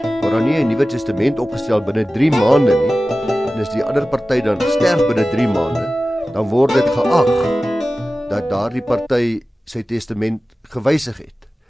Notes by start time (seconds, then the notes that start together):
0.04 A2 E4
0.22 E4
0.40 C#4
0.61 E3 C#4
1.17 E3
1.52 C#4
1.73 E3
2.09 G4
2.31 E2 G4 B4
2.51 G4 B4
2.66 A3
2.70 G4 B4
2.87 E3 G4 E5
3.09 G4 E5
3.22 A3
3.28 G4 E5
3.45 E2 E5
3.79 C#4
4.00 E3
4.36 C#4
4.56 E2 D4
4.60 B4
4.80 D4 B4
4.99 D4 B4
5.13 E3
5.17 G#4 E5
5.38 G#4 E5
5.48 E4
5.54 G#4 E5
5.70 B2
5.75 E5
6.27 E3
6.69 D4 B4
6.85 E2 D4 B4
7.04 B3 G4
7.27 B3 G4
7.43 G#3 E4
7.63 G#3 E4
7.80 D4
7.98 B2
8.33 B3
8.54 E3
8.87 D4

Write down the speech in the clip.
word daar nie 'n nuwe testament opgestel binne 3 maande nie. En as die ander party dan sterf binne 3 maande, dan word dit geag dat daardie party sy testament gewysig het.